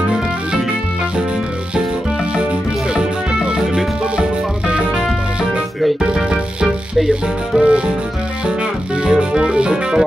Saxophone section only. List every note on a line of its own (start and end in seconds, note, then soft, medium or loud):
0.07 0.21 F4 medium
0.22 0.36 F4 loud
0.37 0.52 G4 medium
0.52 0.59 A4 loud
0.68 0.96 A4 loud
0.99 1.06 F4 loud
1.15 1.71 C4 medium
2.05 2.62 D4 medium
2.67 2.81 D4 medium
2.82 3.10 D4 medium
3.13 3.27 F#4 medium
3.28 3.56 A4 loud
3.59 4.30 D4 medium
4.64 4.92 D#4 loud
4.94 5.22 F4 loud
5.24 5.38 F4 medium
5.40 5.54 G4 medium
5.56 5.62 D#4 medium
6.01 6.08 A#3 medium
6.01 6.08 D4 medium
6.01 6.08 G4 medium
6.16 6.23 A#3 loud
6.16 6.23 D4 loud
6.16 6.24 G4 medium
6.31 6.38 A#3 medium
6.31 6.39 D4 medium
6.31 6.38 G4 medium
6.61 6.69 A#3 medium
6.61 6.69 D4 loud
6.61 6.69 G4 medium
7.21 7.36 G3 medium
7.37 7.52 A#3 medium
7.52 7.97 C4 medium
7.98 8.13 A#3 medium
8.14 8.28 F#3 medium
8.28 8.43 C4 medium
8.44 8.59 F#3 medium
8.59 8.74 A3 medium
8.90 9.19 F#4 medium
9.19 9.35 D4 medium
9.35 9.50 C4 medium
9.50 9.65 D4 medium
9.65 9.80 C#4 medium
9.80 9.96 C4 medium
9.95 10.04 F#3 medium